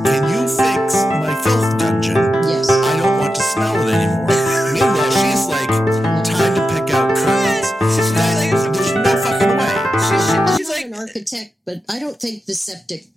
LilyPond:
<<
  \new Staff \with { instrumentName = "Kora" } { \time 12/8 \key c \lydian \tempo 4. = 113 r8 e'4 c'8 a'4 e''8 c''4 a'4. | r8 e'4 c'8 a'4 e''8 c''4 a'4. | r8 e'4 c'8 a'4. c''4 a'4. | r8 e'4 c'8 a'4 e''8 c''4 a'4. |
r8. d''16 e''16 fis''16 g''16 d''16 e''16 fis''16 e''16 d''16 c''16 b'16 a'16 c''16 b'16 a'16 g'16 b'16 a'16 g'16 fis'8 | }
  \new Staff \with { instrumentName = "Kora" } { \clef bass \time 12/8 \key c \lydian c4 r8 c4 g8 r4 a,4 e4 | c4 r8 c4 g8 r4 a,4 e4 | c4 r8 c4 g8 r4 a,4 e4 | c4 r8 c4 g8 r4 a,4 e4 |
c4 r8 c4 g8 r4 a,4 e4 | }
>>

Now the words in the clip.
Can you fix my filth dungeon? Yes. I don't want to smell it anymore. Meanwhile, she's like, Yeah. time to pick out curtains. She's- she's That- like- there's no fucking way. She's, yeah, she- I'm she's not like, an architect, but I don't think the septic